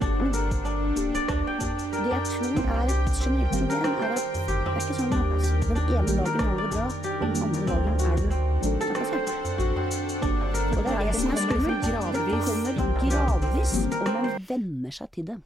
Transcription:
Already playing: C4 D4 F#4
0.00 G1 A#3 D4 G4 A#4 G5, kick, shaker
0.20 darbuka tek
0.33 A#4, shaker
0.51 kick, shaker
0.65 D4, shaker
0.95 D1 A#3 D4 G4, shaker
1.15 D5, darbuka ka, shaker
1.28 D2 D4, kick, cross-stick, darbuka tek, shaker
1.47 G5
1.58 A#3 D4 G4, kick, shaker
1.62 darbuka dum
1.79 darbuka ka, shaker
1.93 A#4, shaker
2.11 D4, darbuka dum
2.25 shaker
2.43 shaker
2.54 C2 D#3 G3 A#3 C4 C5, kick, shaker
2.58 G4
2.74 darbuka tek
2.88 G4, shaker
3.07 kick, shaker
3.20 C4, shaker
3.50 G1 D#3 G3 A#3 C4 G4, shaker
3.70 A#4, darbuka ka, shaker
3.84 C4, cross-stick, shaker
4.02 C5
4.16 C4, shaker
4.34 darbuka ka, darbuka dum, shaker
4.48 G1 G4, shaker
4.66 C4, darbuka tek, darbuka dum
4.80 shaker
4.98 shaker
5.09 D#2 D#3 G3 A#3 D4 G4 D5, kick, shaker
5.30 darbuka tek
5.43 G4, shaker
5.62 kick, shaker
5.75 D4, shaker
6.06 A#1 D#3 G3 A#3 D4 G4, shaker
6.25 A#4, darbuka ka, shaker
6.39 A#1 D4, kick, cross-stick, darbuka tek, shaker
6.58 D5
6.71 D4, kick, darbuka tek, darbuka dum, shaker
6.90 darbuka ka, shaker
7.03 G4, shaker
7.20 D#3 G3 A#3 D4 G4, darbuka dum
7.34 D#3 G3 A#3 D4 G4, shaker
7.54 darbuka tek, shaker
7.66 D2 F#3 A3 C4 D4 A4 C5 F#5, kick, shaker
7.87 darbuka tek
7.99 F#4, shaker
8.17 kick, shaker
8.30 C4, shaker
8.62 A1 F#3 A3 C4 D4 A4, shaker
8.81 A4, darbuka ka, shaker
8.95 C4, cross-stick, shaker
9.13 C5
9.27 C4, shaker
9.44 darbuka ka, darbuka dum, shaker
9.58 A1 F#4, shaker
9.76 C4, darbuka tek, darbuka dum
9.91 shaker
10.09 shaker
10.21 G1 A#3 D4 G4 A#4 G5, kick, shaker
10.41 darbuka tek
10.54 A#4, shaker
10.73 kick, shaker
10.86 D4, shaker
11.17 D1 A#3 D4 G4, shaker
11.37 D5, darbuka ka, shaker
11.50 D2 D4, kick, cross-stick, darbuka tek, shaker
11.69 G5
11.80 A#3 D4 G4, kick, darbuka dum, shaker
12.00 darbuka ka, shaker
12.15 A#4, shaker
12.32 D4, darbuka dum
12.46 shaker
12.65 shaker
12.76 C2 D#3 G3 A#3 C4 C5 G5, kick, shaker
12.80 G4
12.96 darbuka tek
13.10 G4, shaker
13.28 kick, shaker
13.42 C4, shaker
13.71 G1 D#3 G3 A#3 C4, shaker
13.76 G4
13.92 A#4, darbuka ka, shaker
14.06 C4, cross-stick, shaker
14.24 C5

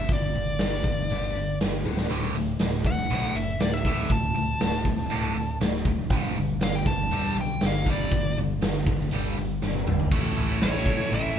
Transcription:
Already playing: E5
0.08 G1 G2 D3, kick, closed hi-hat
0.13 D5
0.33 G1 G2 D3, closed hi-hat
0.59 G1 G2 D3, snare, closed hi-hat
0.84 G1 G2 D3, kick, closed hi-hat
1.10 G1 G2 D3 G3, closed hi-hat
1.35 G1 G2 D3, closed hi-hat
1.60 G1 G2 D3, snare, closed hi-hat
1.85 D1 D2 A2 D3, high tom
1.97 snare
2.09 D1 D2 A2 D3, closed hi-hat
2.34 D1 D2 A2, closed hi-hat
2.59 D1 D2 A2, snare, closed hi-hat
2.84 D1 D2 A2 F#5, kick, closed hi-hat
2.98 snare
3.10 B1 D2 A2 D3, closed hi-hat
3.35 F#1 D2 A2 E5, closed hi-hat
3.60 D1 D2 A2 D5, snare, closed hi-hat
3.74 E5
3.85 D2 A2 D3, kick, closed hi-hat
4.10 D1 D2 A2 A5, kick, closed hi-hat
4.35 D1 D2 A2, closed hi-hat
4.60 D1 D2 A2, snare, closed hi-hat
4.85 D1 D2 A2, kick, closed hi-hat
4.99 snare
5.10 D1 D2 A2 D3, closed hi-hat
5.35 D1 D2 A2, closed hi-hat
5.60 D1 D2 A2, snare, closed hi-hat
5.85 D1 D2 A2, kick, closed hi-hat
6.10 G1 G2 D3 G3, kick, closed hi-hat
6.36 G1 G2 D3, closed hi-hat
6.60 G1 G2 D3, snare, closed hi-hat
6.64 F5
6.75 G5
6.86 G1 G2 D3 A5, kick, closed hi-hat
7.10 E1 G2 D3 G3, closed hi-hat
7.36 B1 G2 D3, closed hi-hat
7.41 G5
7.61 G1 G2 D3, snare, closed hi-hat
7.66 F5
7.86 G2 D3 G3, kick, closed hi-hat
7.91 D5
8.11 G1 G2 D3, kick, closed hi-hat
8.37 G1 G2 D3, closed hi-hat
8.61 G1 G2 D3, snare, closed hi-hat
8.86 G1 G2 D3, kick, closed hi-hat
9.00 snare
9.11 G1 G2 D3 G3, closed hi-hat
9.37 G1 G2 D3, closed hi-hat
9.62 G1 G2 D3, snare
9.74 high tom
9.86 G1 G2 D3, mid tom
9.99 floor tom
10.11 A1 A2 E3 A3 C#4 E4 A4, kick, crash
10.36 A1 A3 C#4 E4 A4, open hi-hat
10.61 A1 A3 C#4 E4 A4 C#5, snare, open hi-hat
10.86 A3 C#4 E4 A4, kick, open hi-hat
11.00 snare
11.11 A1 E5, open hi-hat

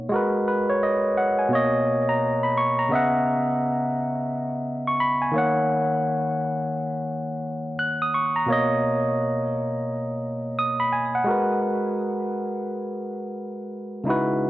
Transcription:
0.09 G#3 F#4
0.14 A#4 B4
0.48 B4
0.70 C#5
0.83 D#5
1.17 F#5
1.39 G#5
1.49 B2 A#3
1.53 C#5 D#5
2.09 A#5
2.43 B5
2.57 C#6
2.79 A#5
2.89 C#3 B3 D#5
2.93 E5 F#5
4.87 C#6
5.00 B5
5.22 G#5
5.32 D#3 A#3
5.36 C#5 F#5
7.79 F#6
8.02 D#6
8.14 C#6
8.36 A#5
8.46 B2 A#3 C#5
8.52 D#5
10.59 D#6
10.80 B5
10.93 G#5
11.15 F#5
11.24 G#3 F#4 A#4
11.31 B4
14.04 C#3 G#3 D#4 E4
14.09 F#4 B4

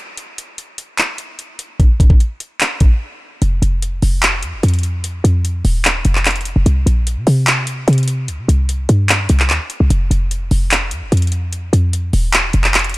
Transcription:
0.17 closed hi-hat
0.38 closed hi-hat
0.58 closed hi-hat
0.78 closed hi-hat
0.98 clap, closed hi-hat
1.18 closed hi-hat
1.39 closed hi-hat
1.59 closed hi-hat
1.80 kick, closed hi-hat
2.00 kick, closed hi-hat
2.10 kick
2.20 closed hi-hat
2.40 closed hi-hat
2.60 clap, closed hi-hat
2.80 kick, closed hi-hat
3.42 F1, closed hi-hat
3.62 F1, closed hi-hat
3.82 closed hi-hat
4.02 F1, open hi-hat
4.22 clap, closed hi-hat
4.43 F2, closed hi-hat
4.53 F1
4.63 F2, closed hi-hat
4.68 closed hi-hat
4.74 closed hi-hat
4.79 closed hi-hat
4.83 closed hi-hat
5.04 closed hi-hat
5.24 F2, closed hi-hat
5.45 closed hi-hat
5.65 D#1, open hi-hat
5.84 clap, closed hi-hat
6.05 F1, closed hi-hat
6.15 clap
6.25 clap, closed hi-hat
6.31 closed hi-hat
6.36 closed hi-hat
6.41 closed hi-hat
6.45 closed hi-hat
6.56 F1
6.66 C2, closed hi-hat
6.86 A#1, closed hi-hat
7.07 closed hi-hat
7.17 C3
7.27 C3, open hi-hat
7.47 clap, closed hi-hat
7.67 closed hi-hat
7.88 C3, closed hi-hat
7.93 closed hi-hat
7.98 closed hi-hat
8.03 closed hi-hat
8.08 closed hi-hat
8.28 C#2, closed hi-hat
8.38 C3
8.48 C2, closed hi-hat
8.69 closed hi-hat
8.89 G2, closed hi-hat
9.09 clap, closed hi-hat
9.29 C2, closed hi-hat
9.40 clap
9.50 D#2, clap, closed hi-hat
9.70 closed hi-hat
9.80 C2
9.90 F1, closed hi-hat
10.11 F1, closed hi-hat
10.31 closed hi-hat
10.51 F1, open hi-hat
10.71 clap, closed hi-hat
10.91 F2, closed hi-hat
11.02 F1
11.12 F2, closed hi-hat
11.17 closed hi-hat
11.22 closed hi-hat
11.27 closed hi-hat
11.32 closed hi-hat
11.53 closed hi-hat
11.73 F2, closed hi-hat
11.93 closed hi-hat
12.13 D#1, open hi-hat
12.33 clap, closed hi-hat
12.53 F1, closed hi-hat
12.64 clap
12.74 clap, closed hi-hat
12.79 closed hi-hat
12.84 closed hi-hat
12.89 closed hi-hat

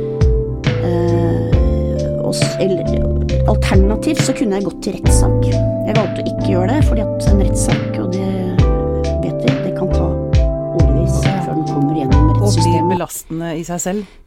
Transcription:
Already playing: A3 C4 D4 E4 F#4 G4 A4
0.20 B1 A4, kick, shaker
0.64 A1 B4, snare, closed hi-hat
1.08 A2 G3 C#4, shaker
1.13 F4
1.51 D2 D3 A3 C4 F4 C5, kick, closed hi-hat
1.56 F4
1.96 D5, shaker
2.40 E5, snare, closed hi-hat
2.83 D2 D3 A3 C4 D5, shaker
2.88 F4
3.29 C2 G3 C4 E4 C5, closed hi-hat
3.72 B1 G3 C4, kick, shaker
3.77 D4
3.83 E4
4.17 snare, closed hi-hat
4.60 shaker
5.04 A1 A2 G3 A3 B3 G4 A4 B4 D5 E5, kick, closed hi-hat
5.08 C4 D4
5.52 E5, closed hi-hat, shaker
5.95 snare, closed hi-hat
6.37 A1 A2 G3 B3 C4, shaker
6.42 D4
6.81 kick, closed hi-hat
6.85 D5
7.26 G1 A2 G3 A3 C4 C5, kick, shaker
7.31 D4
7.69 snare, closed hi-hat
8.12 shaker
8.57 D2 D3 C4 E4 B4, kick, closed hi-hat
8.62 G4
9.04 E5, closed hi-hat, shaker
9.30 D5
9.48 snare, closed hi-hat
9.88 D2 D3 C4 E4
9.93 G4 C5, shaker
10.33 kick, closed hi-hat
10.38 E5
10.77 C2 D3 C4 E4, kick, shaker
10.82 F4
10.89 G4
11.23 G5, snare, closed hi-hat
11.65 D3 C4 E4, shaker
11.71 G4
12.08 A1 A2 G3 A3 C4 D4 B4 D5, kick
12.12 B4 B5, closed hi-hat
12.57 A5, closed hi-hat, shaker

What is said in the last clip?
Eh, og, eller, alternativt så kunne jeg gått til rettssak. Jeg valgte å ikke gjøre det, fordi at en rettssak, og det vet vi, det kan ta årevis Ja. før den kommer gjennom rettssystemet. Og blir belastende i seg selv.